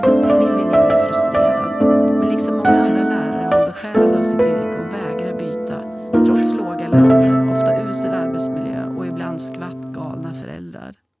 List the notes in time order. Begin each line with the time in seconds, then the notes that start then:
0.03 A3 C4 C5
0.08 D4
0.23 E5
0.30 D5
0.73 E5
0.90 E5
1.34 D5
1.80 A3 C4 D4
2.65 A3 C4 D#4 F#5
3.52 D5
3.94 A3 B3 F4 A4
4.39 B4
6.13 A#3 D#4 F4
6.92 C3
6.98 C4
7.04 A4
7.10 E5